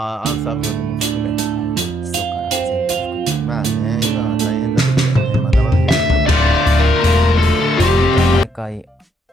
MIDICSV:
0, 0, Header, 1, 7, 480
1, 0, Start_track
1, 0, Key_signature, -1, "minor"
1, 0, Tempo, 753769
1, 159, Time_signature, 4, 2, 24, 8
1, 5369, End_track
2, 0, Start_track
2, 0, Title_t, "Lead electric guitar"
2, 0, Program_c, 0, 29
2, 3749, Note_on_c, 0, 76, 81
2, 3986, Note_off_c, 0, 76, 0
2, 3988, Note_on_c, 0, 74, 78
2, 4325, Note_on_c, 0, 70, 79
2, 4365, Note_off_c, 0, 74, 0
2, 4696, Note_off_c, 0, 70, 0
2, 4699, Note_on_c, 0, 69, 71
2, 4951, Note_on_c, 0, 67, 71
2, 4956, Note_off_c, 0, 69, 0
2, 5369, Note_off_c, 0, 67, 0
2, 5369, End_track
3, 0, Start_track
3, 0, Title_t, "Distorted electric guitar"
3, 0, Program_c, 1, 30
3, 4012, Note_on_c, 1, 57, 92
3, 4951, Note_off_c, 1, 57, 0
3, 5369, End_track
4, 0, Start_track
4, 0, Title_t, "Clean electric guitar"
4, 0, Program_c, 2, 27
4, 157, Note_on_c, 2, 38, 64
4, 402, Note_on_c, 2, 45, 54
4, 641, Note_on_c, 2, 50, 53
4, 883, Note_on_c, 2, 57, 54
4, 1119, Note_off_c, 2, 38, 0
4, 1121, Note_off_c, 2, 45, 0
4, 1121, Note_off_c, 2, 50, 0
4, 1121, Note_off_c, 2, 57, 0
4, 1123, Note_on_c, 2, 41, 59
4, 1364, Note_on_c, 2, 65, 63
4, 1603, Note_on_c, 2, 60, 62
4, 1840, Note_off_c, 2, 65, 0
4, 1848, Note_on_c, 2, 65, 66
4, 2077, Note_off_c, 2, 41, 0
4, 2079, Note_on_c, 2, 38, 67
4, 2082, Note_off_c, 2, 60, 0
4, 2084, Note_off_c, 2, 65, 0
4, 2321, Note_on_c, 2, 45, 62
4, 2571, Note_on_c, 2, 50, 60
4, 2806, Note_on_c, 2, 57, 59
4, 3040, Note_off_c, 2, 38, 0
4, 3041, Note_off_c, 2, 45, 0
4, 3044, Note_off_c, 2, 57, 0
4, 3046, Note_off_c, 2, 50, 0
4, 3046, Note_on_c, 2, 48, 59
4, 3292, Note_on_c, 2, 72, 59
4, 3529, Note_on_c, 2, 67, 56
4, 3763, Note_off_c, 2, 48, 0
4, 3765, Note_off_c, 2, 67, 0
4, 3766, Note_off_c, 2, 72, 0
4, 3770, Note_on_c, 2, 38, 57
4, 3988, Note_off_c, 2, 38, 0
4, 3996, Note_on_c, 2, 38, 92
4, 4003, Note_on_c, 2, 45, 83
4, 4009, Note_on_c, 2, 50, 94
4, 4014, Note_on_c, 2, 65, 91
4, 4354, Note_off_c, 2, 65, 0
4, 4361, Note_on_c, 2, 65, 64
4, 4369, Note_off_c, 2, 50, 0
4, 4376, Note_on_c, 2, 50, 49
4, 4466, Note_off_c, 2, 38, 0
4, 4473, Note_on_c, 2, 38, 70
4, 4474, Note_off_c, 2, 45, 0
4, 4477, Note_off_c, 2, 50, 0
4, 4482, Note_on_c, 2, 45, 79
4, 4484, Note_on_c, 2, 50, 80
4, 4486, Note_off_c, 2, 65, 0
4, 4494, Note_on_c, 2, 65, 74
4, 4836, Note_off_c, 2, 65, 0
4, 4841, Note_off_c, 2, 50, 0
4, 4844, Note_off_c, 2, 45, 0
4, 4942, Note_off_c, 2, 38, 0
4, 4959, Note_on_c, 2, 41, 75
4, 4968, Note_on_c, 2, 48, 81
4, 4970, Note_on_c, 2, 53, 75
4, 4972, Note_on_c, 2, 55, 84
4, 4977, Note_on_c, 2, 60, 84
4, 4977, Note_on_c, 2, 65, 80
4, 5072, Note_off_c, 2, 65, 0
4, 5079, Note_off_c, 2, 60, 0
4, 5080, Note_on_c, 2, 65, 55
4, 5085, Note_off_c, 2, 55, 0
4, 5087, Note_on_c, 2, 60, 61
4, 5090, Note_off_c, 2, 53, 0
4, 5092, Note_on_c, 2, 55, 53
4, 5097, Note_on_c, 2, 53, 45
4, 5192, Note_off_c, 2, 53, 0
4, 5199, Note_on_c, 2, 53, 63
4, 5200, Note_off_c, 2, 55, 0
4, 5201, Note_off_c, 2, 60, 0
4, 5207, Note_on_c, 2, 55, 68
4, 5208, Note_off_c, 2, 65, 0
4, 5209, Note_on_c, 2, 60, 65
4, 5216, Note_on_c, 2, 65, 69
4, 5316, Note_off_c, 2, 65, 0
4, 5318, Note_off_c, 2, 55, 0
4, 5319, Note_off_c, 2, 41, 0
4, 5320, Note_off_c, 2, 60, 0
4, 5321, Note_off_c, 2, 53, 0
4, 5323, Note_off_c, 2, 48, 0
4, 5369, End_track
5, 0, Start_track
5, 0, Title_t, "Picked electric bass"
5, 0, Program_c, 3, 34
5, 4009, Note_on_c, 3, 26, 86
5, 4152, Note_off_c, 3, 26, 0
5, 4245, Note_on_c, 3, 26, 78
5, 4389, Note_off_c, 3, 26, 0
5, 4484, Note_on_c, 3, 28, 72
5, 4774, Note_off_c, 3, 28, 0
5, 4966, Note_on_c, 3, 29, 81
5, 5110, Note_off_c, 3, 29, 0
5, 5204, Note_on_c, 3, 29, 65
5, 5348, Note_off_c, 3, 29, 0
5, 5369, End_track
6, 0, Start_track
6, 0, Title_t, "Muted clean electric guitar strokes"
6, 4844, Note_on_c, 9, 29, 43
6, 4908, Note_off_c, 9, 29, 0
6, 5324, Note_on_c, 9, 29, 49
6, 5369, Note_off_c, 9, 29, 0
6, 5369, End_track
7, 0, Start_track
7, 0, Title_t, "Drums"
7, 164, Note_on_c, 9, 42, 61
7, 228, Note_off_c, 9, 42, 0
7, 404, Note_on_c, 9, 42, 53
7, 468, Note_off_c, 9, 42, 0
7, 645, Note_on_c, 9, 42, 78
7, 708, Note_off_c, 9, 42, 0
7, 881, Note_on_c, 9, 42, 56
7, 944, Note_off_c, 9, 42, 0
7, 1127, Note_on_c, 9, 42, 69
7, 1190, Note_off_c, 9, 42, 0
7, 1362, Note_on_c, 9, 42, 60
7, 1425, Note_off_c, 9, 42, 0
7, 1599, Note_on_c, 9, 42, 79
7, 1662, Note_off_c, 9, 42, 0
7, 1840, Note_on_c, 9, 42, 51
7, 1903, Note_off_c, 9, 42, 0
7, 2079, Note_on_c, 9, 42, 69
7, 2143, Note_off_c, 9, 42, 0
7, 2321, Note_on_c, 9, 42, 53
7, 2385, Note_off_c, 9, 42, 0
7, 2560, Note_on_c, 9, 42, 72
7, 2623, Note_off_c, 9, 42, 0
7, 2798, Note_on_c, 9, 42, 50
7, 2861, Note_off_c, 9, 42, 0
7, 3040, Note_on_c, 9, 38, 45
7, 3104, Note_off_c, 9, 38, 0
7, 3166, Note_on_c, 9, 38, 45
7, 3230, Note_off_c, 9, 38, 0
7, 3282, Note_on_c, 9, 47, 57
7, 3346, Note_off_c, 9, 47, 0
7, 3402, Note_on_c, 9, 47, 54
7, 3466, Note_off_c, 9, 47, 0
7, 3523, Note_on_c, 9, 36, 63
7, 3586, Note_off_c, 9, 36, 0
7, 3643, Note_on_c, 9, 45, 60
7, 3707, Note_off_c, 9, 45, 0
7, 3761, Note_on_c, 9, 38, 77
7, 3825, Note_off_c, 9, 38, 0
7, 3884, Note_on_c, 9, 43, 62
7, 3947, Note_off_c, 9, 43, 0
7, 4004, Note_on_c, 9, 49, 70
7, 4067, Note_off_c, 9, 49, 0
7, 4246, Note_on_c, 9, 46, 47
7, 4309, Note_off_c, 9, 46, 0
7, 4484, Note_on_c, 9, 46, 60
7, 4547, Note_off_c, 9, 46, 0
7, 4730, Note_on_c, 9, 46, 42
7, 4794, Note_off_c, 9, 46, 0
7, 4968, Note_on_c, 9, 46, 61
7, 5032, Note_off_c, 9, 46, 0
7, 5207, Note_on_c, 9, 46, 47
7, 5271, Note_off_c, 9, 46, 0
7, 5369, End_track
0, 0, End_of_file